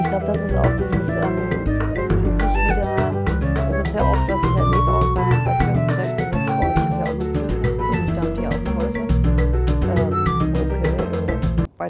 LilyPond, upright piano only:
\new Staff \with { instrumentName = "Upright piano" } { \time 4/4 \key b \minor \tempo 4 = 206 <e e' e''>8 <g g' b'>4 <g g' b'>8 <e e' e''>8 <g g' b'>4 <e e' e''>8 | <e e' e''>8 <g g' a'>4 <dis dis' dis''>4 <fis fis' gis'>4 <d d' d''>8~ | <d d' d''>8 <g g' b'>4 <g g' b'>8 <d d' d''>8 <g g' b'>4 <cis cis' cis''>8 | <cis cis' cis''>8 <e e' g'>4 <c c' c''>4 <e e' g'>4 <d d' d''>8~ |
<d d' d''>8 <fis fis' a'>4 <fis fis' a'>8 <d d' d''>8 <fis fis' a'>4 <d d' d''>8 | <d d' d''>8 <fis fis' a'>4 <cis cis' cis''>4 <e e' g'>4 <d d' d''>8 | \key fis \phrygian r8 <fis fis' a'>8 <d d' d''>8 <fis fis' a'>4 <fis fis' a'>4 <e e' e''>8 | <e e' e''>8 <ais ais' cis''>4 <ais ais' cis''>4 <ais ais' cis''>4 <d d' d''>8~ |
<d d' d''>8 <fis fis' a'>8 <d d' d''>8 <fis fis' a'>4 <fis fis' a'>4 <ees ees' ees''>8 | <ees ees' ees''>8 <g g' bes'>4 <a a' c''>4 <a a' c''>4 <d d' d''>8 | }